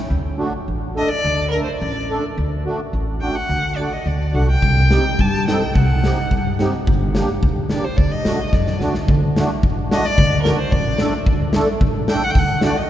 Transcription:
0.10 D2
0.38 A3 D4 F#4
0.68 A1
0.95 A3 D4 A4 D#5
1.08 D5
1.24 D2
1.51 A3 D4 A4 A#4
1.63 C5
1.75 D5
1.81 A1
2.10 A3 D4 A4
2.38 D2
2.66 A3 D4 F#4
2.93 A1
3.21 A3 D4 F#4 G5
3.35 F#5
3.49 D2
3.76 A3 D4 F#4 D5
3.92 D#5
4.06 D2 D5
4.33 C2 A3 D4 F#4 F#5
4.48 G5
4.62 C2, kick
4.90 C4 D#4 G4, snare
5.19 G2 A5, kick
5.34 snare
5.47 C4 D#4 A4 G5, snare
5.73 C2 F#5, kick
6.04 C4 D#4 G4, snare
6.31 G2, kick
6.59 C4 D#4 G4, snare
6.87 G1, kick
7.15 A#3 D4 G4, snare
7.43 D2, kick
7.70 A#3 D4 G4 D5, snare
7.84 C5
7.96 D2 D5, kick
8.12 D#5
8.25 A2 A3 D4 F#4, snare
8.48 D#5
8.52 F#2 D5, kick, snare
8.67 snare
8.80 D2 A3 D4 F#4, snare
8.94 snare
9.08 D2, kick
9.36 A3 D4 F#4, snare
9.63 A1, kick
9.90 A3 D4 F#4 D#5, snare
10.05 D5
10.18 D2, kick
10.43 A3 D4 F#4 A#4, snare
10.59 C5
10.71 A1 D5, kick
10.98 A3 D4 A4, snare
11.26 D2, kick
11.53 A3 D4 A4, snare
11.81 A1, kick
12.08 A3 D4 A4 G5, snare
12.24 F#5
12.30 G5
12.35 D2 F#5, kick
12.61 A3 D4 F#4, snare
12.66 D5
12.77 D#5

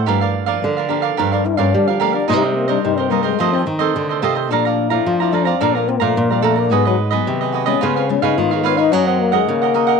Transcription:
0.06 G2 F3 A#3 D4 G4 A#4 D5 F5
0.21 A#4 D5 F5
0.46 F3 A#3 D4 A#4 D5 F5
0.62 D3
0.77 A#4 D5 F5
0.89 F3 A#3 D4 G4 A#4 D5 F5
1.02 A#4 D5 F5
1.17 G2 F3 A#3 D4 G4 A#4 D5 F5
1.32 D4 A#4 D5 F5
1.45 E4, muted cavaquinho stroke
1.57 G2 F3 A#3 C#4 D4 A#4 D5 F5
1.73 D3 G3 D4
1.88 F3 A#4 D5 F5
2.00 F3 A3 A#3 D4 G4 A#4 D5 F5
2.13 D4 A#4 D5 F5
2.28 C3 G3 A#3 D#4 A#4 C5 D#5
2.42 G3 A#4 C5 D#5
2.55 A#3
2.68 G3 A#3 D4 D#4 A#4 C5 D#5
2.84 G2 C3 D#4
2.98 C4 A#4 C5 D#5
3.10 G3 A#3 D#4 A#4 C5 D#5
3.23 G#3 A#4 C5 D#5
3.39 F2 D#3 F3 A3 C4 F4 A4 C5 D#5
3.53 C4 A4 C5 D#5
3.66 D#3, muted cavaquinho stroke
3.79 D#3 A3 C4 A4 C5 D#5
3.95 C3 D3
4.09 A4 C5 D#5
4.22 C3 D#3 A3 C4 F4 A4 C5 D#5
4.35 A4 C5 D#5
4.50 A#2 F3 A3 D4 A4 D5 F5 A#5
4.65 D5 F5 A#5
4.90 F3 A3 D4 E4 D5 F5 A#5
5.06 F2 F3 F4
5.20 E4 D5 F5 A#5
5.32 F3 A3 D4 A4 D5 F5 A#5
5.45 C4 D5 F5 A#5
5.60 A#2 F3 A3 D4 A4 D5 F5 A#5
5.75 A#3 D5 F5 A#5
5.88 C4, muted cavaquinho stroke
6.00 A#2 F3 A3 D4 D5 F5 A#5
6.16 F2 A#2 A#3
6.30 G3 D5 F5 A#5
6.42 F3 A3 D4 A4 D5 F5 A#5
6.56 A#3 D5 F5 A#5
6.71 G#2 F#3 B3 D#4 F#4 G#4 B4 D#5
6.85 F#3 G#4 B4 D#5
7.11 F#3 B3 D#4 G#4 B4 D#5
7.27 C3 D#3
7.41 G#4 B4 D#5
7.52 F#4 G#4 B4 D#5
7.66 G#3 B3 C#4 F4 G#4 B4 D#5
7.81 C#3 B3 F4 B4 C#5 F5
7.96 C4 B4 C#5 F5
8.09 G#3 B3 C#4 F4, muted cavaquinho stroke
8.22 C#3 D#4 B4 C#5 F5
8.38 G#2 D#3 G#3 B3 F4
8.51 G#3 B4 C#5 F5
8.63 B3 F4 B4 C#5 F5
8.77 D#4 B4 C#5 F5
8.92 F#2 D#3 F#3 A#3 C#4 F#4 A#4 D#5 F#5
9.07 C4 A#4 D#5 F#5
9.20 A#3
9.32 D#3 G#3 A#3 C#4 A#4 D#5 F#5
9.47 C#3 A#3
9.62 A#4 D#5 F#5
9.74 D#3 A#3 C#4 F#4 A#4 D#5 F#5
9.87 A#4 D#5 F#5

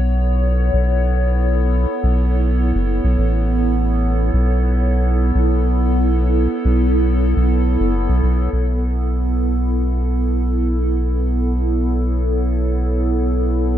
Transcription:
Already playing: B1 B3 E4 A4 C#5
0.73 B1
2.03 B1
2.75 F#1
3.04 B1
3.18 A1
4.33 B1
5.35 B1
6.65 B1
7.37 B1
7.80 F#1
8.09 B1
8.23 B1
8.53 B1
10.97 C#5

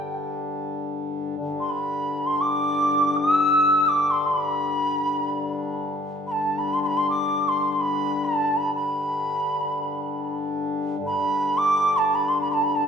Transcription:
Already playing: G2 D3 G5
1.37 G2 D3
1.60 C6
1.70 B5
2.26 C6
2.41 D6
3.17 D#6
3.32 E6
3.85 D6 E6
4.11 C6
4.27 C6
4.39 B5
6.27 B5
6.32 A5
6.58 B5
6.74 C6
6.83 B5 C6
6.97 C6
7.10 D6
7.48 C6
7.72 C6
7.80 B5
8.25 A5
8.57 B5
8.75 B5
10.98 G2 D3
11.06 B5
11.58 D6
11.97 A5
12.15 B5
12.29 C6
12.41 B5
12.51 A5 B5
12.64 B5
12.75 A5

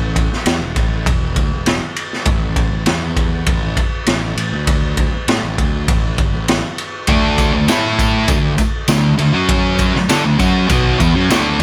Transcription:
Already playing: A1
0.16 kick, ride
0.32 muted picked electric bass stroke, snare
0.46 E2, snare, ride
0.61 E1
0.76 A1, kick, ride
1.06 E1, kick, ride
1.36 D2, kick, ride
1.52 E1
1.66 snare, ride
1.96 ride
2.13 snare
2.25 A1, kick, ride
2.56 kick, ride
2.72 A1
2.86 E2, snare, ride
3.17 kick, ride
3.46 A1, kick, ride
3.77 kick, ride
4.06 A1, snare, ride
4.37 A1, ride
4.53 D2
4.67 kick, ride
4.97 kick, ride
5.13 muted picked electric bass stroke
5.28 A2, snare, ride
5.43 A1
5.58 D2, kick, ride
5.88 A1, kick, ride
6.18 G1, kick, ride
6.34 A1
6.48 snare, ride
6.78 ride
7.07 D2 D3 A3 D4, kick, ride
7.38 kick, ride, tambourine
7.53 D2 D3 A3
7.68 A2 A3 E4 A4, snare, ride, tambourine
7.99 kick, ride, tambourine
8.28 D2 D3 A3, kick, ride, tambourine
8.58 kick, ride, tambourine
8.88 D2 D3 A3, snare, ride, tambourine
9.18 D2 D3 A3, ride, tambourine
9.34 F#2 F#3 C#4 F#4
9.49 kick, ride
9.79 kick, ride, tambourine
9.95 muted picked electric bass stroke, muted distorted electric guitar stroke, snare
10.09 D3 D4 A4, snare, ride, tambourine
10.24 D2 D3 A3
10.39 F#2 F#3 C#4 F#4, kick, ride, tambourine
10.69 B1 B2 F#3 B3, kick, ride, tambourine
11.00 E2 E3 B3, kick, ride, tambourine
11.15 F#2 F#3 C#4
11.30 D2 D3 A3 D4, snare, ride, tambourine
11.59 E2, ride

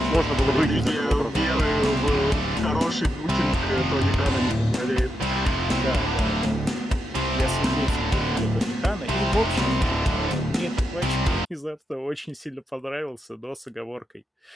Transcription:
Already playing: C2 C3 G3 C4
0.04 snare
0.14 D1 D2 A2 D3, kick, ride
0.38 D1 D2 A2 D3, kick, ride
0.63 D1 D2 A2, ride
0.87 snare, ride
1.11 muted picked electric bass stroke, muted distorted electric guitar stroke, kick, ride
1.35 C2 C3 G3 C4, ride
1.59 F1 F2 C3 F3, kick, ride
1.83 C2 C3 G3 C4, snare, ride
1.96 snare
2.08 D1 D2 A2 D3, kick, ride
2.32 D1 D2 A2 D3, kick, ride
2.57 D1 D2 A2, snare, ride
2.81 snare, ride
3.05 muted distorted electric guitar stroke, muted picked electric bass stroke, kick, ride
3.29 C2 C3 G3 C4, ride
3.53 F1 F2 C3 F3, kick, ride
3.77 F1 F2 C3 F3, high tom
4.02 mid tom
4.14 kick
4.25 D1 D2 A2 D3, kick, crash
4.49 D1 D2 A2, ride
4.74 snare, ride
4.97 muted distorted electric guitar stroke, muted picked electric bass stroke, kick, ride
5.21 C2 C3 G3 C4, ride
5.46 F1 F2 C3 F3, kick, ride
5.70 C2 C3 G3 C4, snare, ride
5.94 D1 D2 A2 D3, kick, ride
6.18 D1 D2 A2 D3, kick, ride
6.43 D1 D2 A2, snare, ride
6.67 snare, ride
6.91 muted picked electric bass stroke, muted distorted electric guitar stroke, kick, ride
7.15 C2 C3 G3 C4, ride
7.40 F1 F2 C3 F3, kick, ride
7.64 C2 C3 G3 C4, snare, ride
7.87 D1 D2 A2 D3, kick, ride
8.12 D1 D2 A2 D3, kick, ride
8.36 D1 D2 A2, snare, ride
8.61 snare, ride
8.85 muted distorted electric guitar stroke, muted picked electric bass stroke, kick, ride
9.09 C2 C3 G3 C4, ride
9.33 F1 F2 C3 F3, kick, ride
9.57 C2 C3 G3 C4, snare, ride
9.70 snare
9.82 D1 D2 A2 D3, kick, ride
10.06 D1 D2 A2 D3, kick, ride
10.30 D1 D2 A2, snare, ride
10.54 snare, ride
10.78 muted distorted electric guitar stroke, muted picked electric bass stroke, kick, ride
11.02 C2 C3 G3 C4, ride
11.26 F1 F2 C3 F3, kick, ride

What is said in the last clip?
Сложно было выйти из этого образа. веры в хороший бутинг э, Тони Хана не позволяет. Да, да, да. Я свидетель букинга Тони Хана. И, в общем, э, мне этот матч внезапно очень сильно понравился, но с оговоркой.